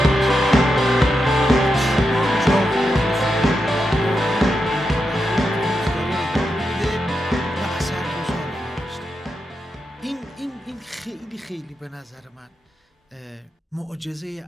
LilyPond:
<<
  \new Staff \with { instrumentName = "String machine" } { \time 4/4 \key d \dorian \tempo 4 = 124 << { <c'' d'' e'''>1 | <a' e'' c'''>1~ | <a' e'' c'''>1 | r1 |
r1 | r1 | r1 | } \\ { g''1~ | g''1~ | g''1 | r1 |
r1 | r1 | r1 | } >> }
  \new Staff \with { instrumentName = "Clean electric guitar" } { \time 4/4 \key d \dorian <c' g'>8 <d' b'>8 <c' a'>8 <b g'>8 <d' b'>8 <c' a'>8 <c' g'>8 <a f'>8 | <c' g'>8 <d' b'>8 <c' a'>8 <b g'>8 <e' b'>8 <e' c''>4 <f' d''>8 | <c' g'>8 <d' b'>8 <c' a'>8 <c' a'>8 <e' b'>8 <c' a'>8 <c' g'>8 <c' a'>8 | <a f'>8 <c' a'>8 <c' g'>8 <a f'>8 <c' a'>8 <d' b'>4 <e' c''>8 |
<c' a'>8 <d' b'>8 <c' a'>8 <b g'>8 <f' b'>8 <c' a'>8 <c' g'>8 <a f'>8 | <d' a'>8 <d' b'>8 <d' a'>8 <b g'>8 <d' b'>8 <e' c''>4 <f' d''>8 | <d' a'>8 <d' b'>8 <d' a'>8 <b g'>8 <d' b'>8 <c' a'>8 <d' g'>8 <a f'>8 | }
  \new Staff \with { instrumentName = "Overdriven electric guitar" } { \time 4/4 \key d \dorian <c' d' g' c''>8 <d' g' c''>8 <c' d' g' c''>8 <d' g' c''>8 <c' d' g' c''>8 <d' g' c''>8 <c' d' g' c''>8 <d' g' c''>8 | <a, e g c' e' a'>8 <g c' e' a'>8 <g c' e' a'>8 <g c' e' a'>8 <a, e g c' e' a'>8 <g c' e' a'>8 <g c' e' a'>8 <g c' e' a'>8 | <a, e g c' e' a'>8 <g c' e' a'>8 <g c' e' a'>8 <g c' e' a'>8 <a, e g c' e' a'>8 <g c' e' a'>8 <g c' e' a'>8 <g c' e' a'>8 | <f a c' f' a'>8 <c' f' a'>8 <a c' f' a'>8 <c' f' a'>8 <f a c' f' a'>8 <c' f' a'>8 <a c' f' a'>8 <c' f' a'>8 |
<f a c' f' a'>8 <c' f' a'>8 <a c' f' a'>8 <c' f' a'>8 <f a c' f' a'>8 <c' f' a'>8 <a c' f' a'>8 <c' f' a'>8 | <d a d' f' a'>8 <d' f' a'>8 <a d' f' a'>8 <d' f' a'>8 <d a d' f' a'>8 <d' f' a'>8 <a d' f' a'>8 <d' f' a'>8 | <d a d' f' a'>8 <d' f' a'>8 <a d' f' a'>8 <d' f' a'>8 <d a d' f' a'>8 <d' f' a'>8 <a d' f' a'>8 <d' f' a'>8 | }
  \new Staff \with { instrumentName = "Picked electric bass" } { \clef bass \time 4/4 \key d \dorian c,4 c,8 b,,8 c,8 c,8 c,8 c,8 | a,,4 a,,8 g,,8 a,,8 a,,8 a,,8 a,,8 | a,,4 a,,8 g,,8 a,,8 a,,8 a,,8 a,,8 | f,,4 f,,8 e,,8 f,,8 f,,8 f,,8 f,,8 |
f,,4 f,,8 e,,8 f,,8 f,,8 f,,8 f,,8 | d,4 d,8 c,8 d,8 d,8 d,8 d,8 | d,4 d,8 c,8 d,8 d,8 r8 d,8 | }
  \new DrumStaff \with { instrumentName = "Drums" } \drummode { \time 4/4 <hh bd>8 hho8 <hh bd sn>8 hho8 <hh bd>8 hho8 <hh bd sn>8 hho8 | <hh bd>8 hho8 <hh bd sn>8 hho8 <hh bd>8 hho8 <hh bd sn>8 hho8 | <hh bd>8 hho8 <hh bd sn>8 hho8 <hh bd>8 hho8 <hh bd sn>8 hho8 | <hh bd>8 hho8 <hh bd sn>8 hho8 <hh bd>8 hho8 <hh bd sn>8 hho8 |
<hh bd>8 hho8 <hh bd sn>8 hho8 <hh bd>8 hho8 <hh bd sn>8 hho8 | <hh bd>8 hho8 <hh bd sn>8 hho8 <hh bd>8 hho8 <hh bd sn>8 hho8 | <hh bd>8 hho8 <hh bd sn>8 hho8 <hh bd>8 hho8 <hh bd sn>8 hho8 | }
>>